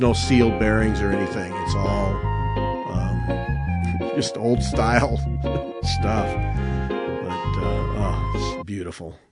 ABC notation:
X:1
M:4/4
L:1/16
Q:1/4=83
K:Fm
V:1 name="Flute"
g4 a4 b c'3 b4 | a4 g3 z f6 z2 | g4 a4 b c'3 c'4 |]
V:2 name="Clean electric guitar"
z2 [FAc] z3 [FAc] z3 [FAc] z3 [FAc] [FAc] | z2 [FBd] z3 [FBd] z3 [FBd] z3 [FBd] [FBd] | z2 [FAc] z3 [FAc] z3 [FAc] z3 [FAc] [FAc] |]
V:3 name="Upright piano"
z2 [CFAc] z3 [CFAc] [CFAc] z2 [CFAc] [Ac] z2 [CFAc] z | z2 [DFBd] z3 [DFBd] [DFBd] z2 [DFBd] [Bd] z2 [DFBd] z | z2 [CFAc] z3 [CFAc] [CFAc] z2 [CFAc] z3 [CFAc] z |]
V:4 name="Horn section"
z [C,A,F] [E,CE]2 [C,A,F]2 [G,B,B]2 [F,CA]2 [C,A,F]4 z2 | z16 | z [C,A,F] [E,CE]2 [C,A,F]2 [G,B,B]2 [F,CA]2 [C,A,F]4 z2 |]
V:5 name="Tonewheel organ" clef=bass
z [F,,C,] [A,CF] [F,,C,] z [F,,C,] [A,CF] [F,,C,] z [F,,C,] [A,CF] [F,,C,] z [F,,C,] [A,CF] [CF] | z [B,,F,] [B,DF] [B,,F,] z [B,,F,] [B,DF] [B,,F,] z [B,,F,] [B,DF] [B,,F,] z [B,,F,] [B,DF] [DF] | z [F,,C,] [A,CF] [F,,C,] z [F,,C,] [A,CF] [F,,C,] z [F,,C,] [A,CF] [F,,C,] z [F,,C,] [A,CF] [CF] |]
V:6 name="Fingered electric bass" clef=bass
F,,,3 A,,, C,,2 z3 G,,, A,,,2 A,,,3 z | B,,,3 D,, F,,2 z3 C,, D,,2 D,,3 z | F,,,3 A,,, C,,2 z3 G,,, A,,,2 A,,,3 z |]